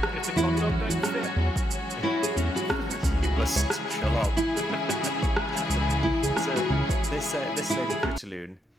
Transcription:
Already playing: E3 F#3 G#3 B3 F#4
0.03 cross-stick
0.24 shaker
0.36 E2 C#4 E4, shaker
0.56 G#4, shaker
0.70 C#4, kick
0.89 E2 F#4, shaker
1.03 C#4, cross-stick, shaker
1.23 C#5, shaker
1.36 E2
1.56 kick, shaker
1.71 shaker
1.90 shaker
2.03 E4
2.23 G#4, shaker
2.36 E2 C#4, shaker
2.56 F#4, shaker
2.70 C#4, kick, cross-stick
2.89 C#5, shaker
3.03 C#2 C#3 E3 G#3 C#4 E4 G#4, kick, shaker
3.23 F#4, shaker
3.36 C#4
3.56 C#2 C#5, shaker
3.70 cross-stick, shaker
3.91 shaker
4.03 C#2
4.23 kick, shaker
4.37 E4, shaker
4.56 G#4, shaker
4.69 C#4
4.89 F#4, shaker
5.03 C#4, shaker
5.22 C#5, kick, shaker
5.37 cross-stick
5.57 shaker
5.70 C#2, shaker
5.90 shaker
6.03 E4, kick
6.22 C#2 G#4, shaker
6.36 C#4, cross-stick, shaker
6.56 F#4, shaker
6.70 C#2 C#4
6.89 C#5, kick, shaker
7.04 shaker
7.23 shaker
7.57 shaker
7.70 E4, shaker
7.89 G#4, shaker
8.03 C#4, kick, cross-stick

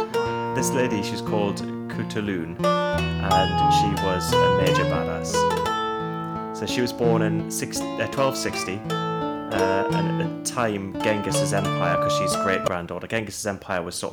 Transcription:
Already playing: A3
0.14 A#4
0.26 A#2
0.59 F3
0.92 A#3
1.27 F3
1.60 A#3
1.93 F3
2.26 A#2
2.59 F3
2.64 D4
2.93 E2
2.98 F#4
3.27 B2 G#4
3.60 D3
3.94 B3 A4
4.28 B2 B4
4.61 D3
4.67 C#5
4.95 B3
5.29 G#3
5.34 B4
5.50 A4
5.57 B4
5.64 A2 A4
6.00 E3
6.36 A3
6.69 C#4
7.04 E3
7.39 A3
7.76 C#4
7.81 F4
8.13 A3
8.17 E4
8.49 A2
8.53 G4
8.85 E3
8.90 A4
9.21 D4
9.51 C#5
9.56 E4 A#4
9.90 E3 A4
10.25 D4
10.61 E4
10.95 D4
11.00 A4
11.30 D3
11.34 C#5
11.57 E5
11.62 A3 D5
11.98 D3
12.31 A3 E5
12.64 D3

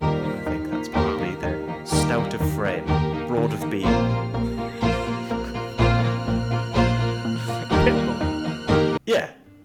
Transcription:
Already playing: A#3 D#4 G4 F6 B6
0.00 A#2 D#3 G3 G4 A#4 G5
0.22 D#3 A#3 D#4
0.46 D#2 D#3 A#3 D#4 G4
0.71 D#3 A#3 D#4
0.95 D#2 D#3 A#3 D#4 G4 A#4
1.19 D#3 A#3 D#4
1.43 D#2 D#3 A#3 D#4 G4
1.67 D#3 A#3 D#4
1.91 D#2 A#2 D#3 G3 A#3 D#4 G4 A#4
2.16 D#3 A#3 D#4
2.40 D#2 D#3 A#3 D#4 G4
2.64 D#3 A#3 D#4
2.88 D#2 D#3 A#3 G4 A#4
3.13 D#3 A#3 D#4
3.37 D#3
3.61 D#3 A#3 D#4
3.85 A#1 A#2 F3 A#3 C4 F4 C5 A#5 F6
4.09 A#2 A#3 F4
4.33 A#1 A#2 A#3 C4 A#4
4.58 A#2 A#3 F4
4.82 A#1 A#2 A#3 F4 C5 F#6
5.06 A#2 A#3 F4
5.30 A#1 A#2 A#3 C4 A#4
5.54 A#2 A#3 F4
5.78 A#1 A#2 F3 A#3 C4 F4 C5
6.02 A#2 A#3 F4
6.26 A#1 A#2 A#3 C4 A#4
6.51 A#2 A#3 F4
6.75 A#1 A#2 A#3 F4 C5
6.99 A#2 A#3 F4
7.25 A#2
7.48 A#2 A#3 F4
7.71 D#2 A#2 D#3 G3 A#3 D#4 G4 A#4 A#5
7.96 D#3 A#3 D#4
8.20 D#2 D#3 A#3 D#4 G4
8.44 D#3 A#3 D#4
8.69 D#2 D#3 A#3 D#4 G4 A#4
8.93 D#3 A#3 D#4

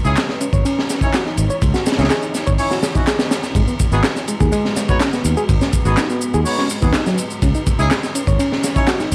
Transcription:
Already playing: E3 D#4 C#5
0.05 C#2 C#4 D#4 E4 G#4, shaker
0.17 snare, clap, ride, shaker
0.29 snare
0.41 C#4, ride, shaker
0.53 G#1 C#5, kick, shaker
0.65 C#4, ride, shaker
0.79 snare
0.89 snare, ride, shaker
1.01 C#4 D#4 E4 C#5, kick, shaker
1.14 F#4, snare, clap, ride, shaker
1.26 D#4, snare
1.37 G#1, ride, shaker
1.50 C#5, shaker
1.62 C#2 E4, kick, ride, shaker
1.74 F#4, snare, shaker
1.86 snare, ride, shaker
1.92 snare, ride
1.98 C#2 C#4 D#4 E4 G#4, snare, ride, shaker
2.04 snare, ride
2.10 G#4, snare, clap, ride, shaker
2.22 D#4, shaker
2.34 snare, ride, shaker
2.47 G#1 C#5, kick, shaker
2.58 C#4 D#4 E4 C#5, open hi-hat, shaker
2.71 F#4, snare, shaker
2.83 snare, ride, shaker
2.95 C#4 D#4 E4 F#4, kick, shaker
3.07 G#4, snare, clap, ride, shaker
3.19 B3, snare, ride, shaker
3.31 snare, ride, shaker
3.43 snare, shaker
3.55 G#1 G#3 F#4 B4, kick, ride, shaker
3.68 B3, shaker
3.80 kick, ride, shaker
3.92 G#1 B3 D#4 F#4 G#4, shaker
4.03 snare, clap, ride, shaker
4.16 snare, shaker
4.28 G#3, ride, shaker
4.40 D#2 G#4, kick, shaker
4.52 G#3, ride, shaker
4.65 snare
4.76 snare, ride, shaker
4.89 B3 D#4 F#4 C#5, kick, shaker
5.00 C#4, snare, clap, ride, shaker
5.13 B3, snare, shaker
5.25 D#2, ride, shaker
5.37 G#4, shaker
5.49 G#1, kick, ride, shaker
5.61 C#4, snare, shaker
5.73 kick, ride, shaker
5.85 G#1 B3 D#4 F#4 G#4, shaker
5.97 D#4, snare, clap, ride, shaker
6.10 B3, shaker
6.21 shaker
6.34 D#2 G#4, shaker
6.45 B3 D#4 F#4 C#5, open hi-hat, shaker
6.58 C#4, snare
6.70 ride, shaker
6.82 D#2 B3 D#4 F#4 G#4, kick, shaker
6.93 D#4, snare, clap, ride, shaker
7.06 F#3, snare, shaker
7.18 ride, shaker
7.30 shaker
7.42 C#2 E3 C#4 D#4 C#5, kick, ride, shaker
7.55 D#4, shaker
7.67 kick, ride, shaker
7.79 C#2 C#4 D#4 E4 G#4, shaker
7.91 snare, clap, ride, shaker
8.03 snare, shaker
8.15 C#4, ride, shaker
8.27 G#1 C#5, kick, shaker
8.39 C#4, ride, shaker
8.52 snare
8.64 snare, ride, shaker
8.76 C#4 D#4 E4 C#5, kick, shaker
8.87 F#4, snare, clap, ride, shaker
9.00 D#4, snare, shaker

